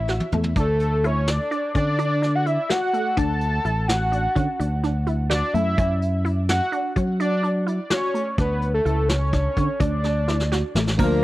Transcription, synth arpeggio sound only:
0.09 F#4
0.33 A3
0.56 D4
1.04 E4
1.51 D4
1.75 C#4
1.99 D4
2.22 D4
2.46 E4
2.70 F#4
2.93 A3
3.17 D4
3.65 E4
4.12 D4
4.36 C#4
4.60 D4
4.84 D4
5.07 E4
5.30 F#4
5.54 A3
5.78 C#4
6.25 E4
6.72 D4
6.96 C#4
7.20 D4
7.43 D4
7.67 E4
7.90 F#4
8.14 A3
8.38 D4
8.85 E4
9.33 D4
9.57 C#4
9.80 D4
10.04 D4
10.28 E4
10.52 F#4
10.76 A3
10.99 A#3

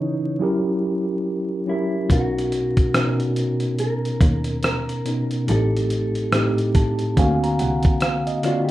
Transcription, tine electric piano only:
Already playing: C#3 E3 C#4 D#4 E4 B4 C#5
0.39 F#3 C#4 E4 G4 A#4
1.66 F#3 C#4 E4 G4 A#4
2.09 B2 B3 C#4 D#4 A#4
2.93 B2 B3 C#4 D#4 A#4
5.04 B2 B3 C#4 D#4 A#4
5.47 A2 A3 C4 D#4 G4
6.31 A2 A3 C4 D#4 G4
6.75 A5
7.16 D3 A#3 C4 F#4 F5 G#5
7.43 A#5
7.60 F#5
8.02 F5
8.27 D#5
8.42 D3 A#3 C4 F4 F#4 D5

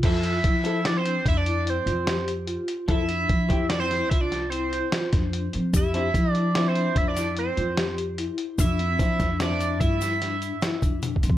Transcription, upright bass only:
0.03 F2
0.44 F3
1.25 F2
1.86 F2
2.88 F2
3.29 F3
3.50 F2
4.11 C2
5.13 F2
5.55 F3
5.73 F2
6.14 F3
6.96 F2
7.57 F2
8.58 F2
8.99 F3
9.20 F2
9.81 G2
10.82 F2
11.23 F3

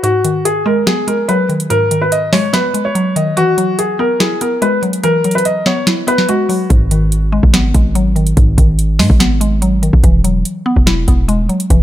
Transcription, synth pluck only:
0.03 G#2
0.24 D#3
0.66 G#3
0.87 B3
1.08 G#3
1.29 F#3
1.49 D#3
1.70 G#2
1.91 D#3
2.33 G#3
2.53 B3
2.74 G#3
2.95 F#3
3.16 D#3
3.37 E3
3.58 F#3
3.99 B3
4.20 E4
4.41 B3
4.62 G#3
4.83 F#3
5.04 E3
5.25 F#3
5.66 B3
5.87 E4
6.07 B3
6.29 G#3
6.49 F#3
6.70 G#2
6.91 D#3
7.32 G#3
7.53 B3
7.74 G#3
7.95 F#3
8.16 D#3
8.37 G#2
8.58 D#3
8.99 G#3
9.20 B3
9.41 G#3
9.62 F#3
9.83 D#3
10.04 E3
10.24 F#3
10.66 B3
10.87 E4
11.08 B3
11.28 G#3
11.49 F#3
11.70 E3

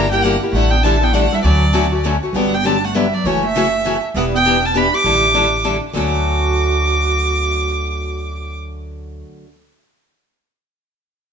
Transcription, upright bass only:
Already playing: G1
0.53 A1
1.44 D2
2.33 G1
3.24 F#1
4.14 E1
5.04 A1
5.94 D2

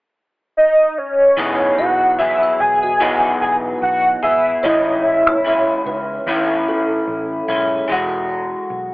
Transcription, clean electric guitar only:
1.37 E3 F#3 B3 D#4 G#4
2.19 F#3 B3 G#4
3.00 E3 F#3 B3 D#4 G#4
4.23 B3 G#4
4.63 A2 E3 G#3 C#4 E4
5.44 E3 G#3 C#4 E4
6.27 A2 E3 C#4 E4
7.48 G#3 C#4 E4
7.88 E3 G#3
7.92 F#4

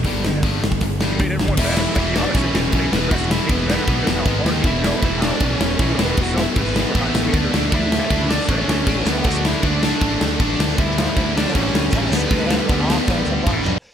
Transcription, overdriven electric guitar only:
1.59 E4 E5
2.18 D4 D5
2.36 C#4 C#5
2.92 B3 B4
3.10 F#4 F#5
3.30 E4 E5
3.51 B3 B4
4.66 E4 E5
5.22 D4 D5
5.43 C#4 D5
5.56 C#5
6.02 B3 B4
6.21 F#4 F#5
6.40 E4 E5
6.61 B3 B4
7.74 E4 E5
8.30 D4 D5
8.49 C#4 C#5
9.09 B3 B4
9.27 F#4 F#5
9.45 E4 E5
9.66 D4 D5
10.80 E4 E5
11.36 D4 D5
11.55 C#4 C#5
12.15 B3 B4

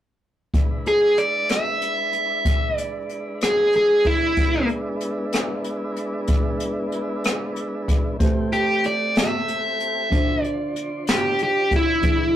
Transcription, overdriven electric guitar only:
0.88 G#4
1.18 D5
1.51 E5
2.78 D5
3.43 G#4
3.76 G#4
4.07 E4
8.53 G4
8.86 D5
9.20 E5
10.43 D5
11.10 G4
11.43 G4
11.76 E4

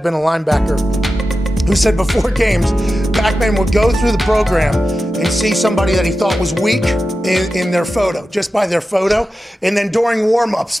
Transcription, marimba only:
4.72 F4 C5 D5
5.14 F4 C5 D5
5.51 F4 C5 D5
5.78 F4 C5 D5
6.19 F4 C5 D5
6.57 F4 C5 D5
6.83 F4 C5 D5
7.25 F4 C5 D5
7.62 F4 C5 D5
7.88 F4 C5 D5
8.30 F4 C5 D5
8.67 F4 C5 D5

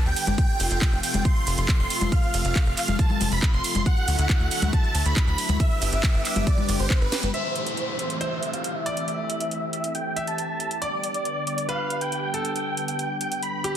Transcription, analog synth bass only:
0.06 D2
0.27 G1
0.60 F1
0.71 F1
0.93 F1
1.14 F1
1.47 F1
1.58 F1
1.79 F1
2.01 F1
2.34 F1
2.45 F1
2.66 F1
2.88 F1
3.21 F1
3.32 F1
3.53 F1
3.75 F1
4.08 D2
4.19 D2
4.40 D2
4.62 D2
4.95 D2
5.06 D2
5.27 D2
5.49 D2
5.82 G1
5.93 G1
6.14 G1
6.36 G1
6.69 G1
6.80 G1
7.01 G1
7.23 G1

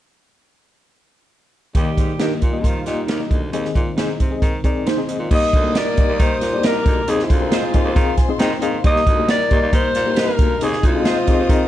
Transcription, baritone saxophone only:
1.75 D#2
1.97 G#2
2.19 G2
2.42 A#2
2.64 D#3
2.86 A#2
3.08 D#2
3.31 D2
3.52 D#2
3.75 A#2
3.97 G#2
4.20 C3
4.42 D#3
4.64 D#3
5.08 G#2
5.19 A#2
5.31 D#2
5.53 D2
5.98 D#2
6.08 D#2
6.19 D#3
6.41 A#2
6.63 C2
6.85 D2
7.07 D#2
7.30 D2
7.74 D#2
7.84 D#2
7.96 D#3
8.39 D#3
8.61 D#3
8.84 D#2
9.07 D2
9.51 D#2
9.62 D#2
9.72 D#3
9.95 A#2
10.17 C2
10.39 D2
10.62 D#2
10.83 D2
11.28 D#2
11.38 D#2
11.49 D#3

